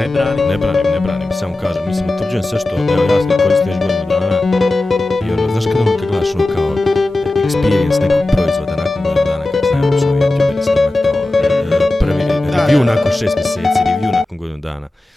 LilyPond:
\new Staff \with { instrumentName = "Nylon-string guitar" } { \time 3/4 \key d \major \tempo 4 = 78 << { r32 cis''32 cis''32 cis''32 r32 cis''32 cis''32 cis''32 r32 d''32 d''32 d''32 r32 d''32 d''32 d''32 r32 d''32 d''32 d''32 r32 d''32 d''32 d''32 | r32 b'32 b'32 b'32 r32 cis''32 cis''32 cis''32 r32 d''32 d''32 d''32 r32 cis''32 cis''32 cis''32 r32 b'32 b'32 b'32 r32 b'32 b'32 b'32 | r32 a'32 a'32 a'32 r32 a'32 a'32 a'32 r32 g'32 g'32 g'32 r32 g'32 g'32 g'32 r32 g'32 g'32 g'32 r32 g'32 g'32 g'32 | r32 b'32 b'32 b'32 r32 cis''32 cis''32 cis''32 r32 d''32 d''32 d''32 r32 d''32 d''32 d''32 r32 cis''32 cis''32 cis''32 r32 b'32 b'32 b'32 |
r32 a'32 a'32 a'32 r32 cis''32 cis''32 cis''32 r32 cis''32 cis''32 cis''32 r32 cis''32 cis''32 cis''32 r32 cis''32 cis''32 cis''32 r32 cis''32 cis''32 cis''32 | r32 d''32 d''32 d''32 r32 d''32 d''32 d''32 r32 d''32 d''32 d''32 r32 d''32 d''32 d''32 r32 fis''32 fis''32 fis''32 r32 fis''32 fis''32 r32 | } \\ { d4 fis4 fis4 | d4 fis4 fis4 | a,4 g4 g4 | d4 fis4 fis4 |
cis4 a4 a4 | d4 a4 a4 | } >> }